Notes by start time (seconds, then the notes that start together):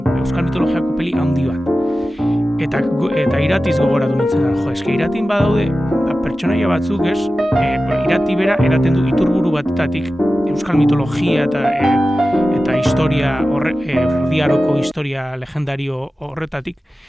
0.06 C2
0.59 A#3 C4 D#4
1.13 F2
1.66 A3 C#4 D#4 F4
2.18 A#1
2.73 G#3 A#3 C4 C#4
3.12 C5
3.26 F1 C#5
3.65 C5
3.79 G#3 A#3 C4 C#4
4.19 A#4
4.32 G2
4.85 G3 A#3 F4
5.40 C2 E3
5.91 A#3 C4 C#4 E4
6.45 F2
6.99 G#3 D#4 F4
7.38 D#5
7.52 C2 F5
7.91 D#5
8.05 G#3 D#4 F4
8.44 D5
8.59 C2 C3
9.12 A#3 C4 D4 D#4
9.65 F2
10.19 G3 A3 D4 D#4 F4
10.73 A#1 D3
11.26 A3 A#3 C4 D4
11.64 F5
11.79 G2 B3
11.84 G5
12.19 F5
12.32 F3 G3 B3 D#4
12.73 D#5
12.86 C2
13.39 A#3 C4 D#4
13.93 F2 D#5
14.45 F3 A3 C#4 D#4
14.49 D#5